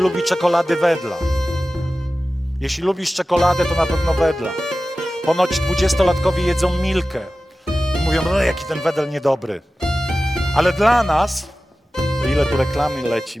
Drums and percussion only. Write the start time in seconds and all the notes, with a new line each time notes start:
0.40 darbuka ka
0.67 darbuka tek
1.21 darbuka dum
1.48 darbuka dum
1.75 darbuka dum
2.56 darbuka ka
2.82 darbuka tek
3.36 darbuka dum
3.63 darbuka dum
3.90 darbuka dum
4.71 darbuka ka
4.97 darbuka tek
5.51 darbuka dum
5.65 darbuka ka
5.78 darbuka dum
6.05 darbuka dum
6.32 darbuka tek
6.60 darbuka ka
6.86 darbuka ka
7.14 darbuka tek
7.41 darbuka ka
7.67 darbuka dum
7.94 darbuka dum
8.21 darbuka dum
8.48 darbuka tek
9.01 darbuka ka
9.28 darbuka tek
9.82 darbuka dum
10.08 darbuka dum
10.36 darbuka dum
11.17 darbuka ka
11.43 darbuka tek
11.97 darbuka dum
12.24 darbuka dum
12.50 darbuka dum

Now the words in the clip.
lubi czekolady wedla? Jeśli lubisz czekoladę, to na pewno wedla. Ponoć dwudziestolatkowie jedzą milkę i mówią, no jaki ten wedel niedobry. Ale dla nas, ile tu reklamy leci,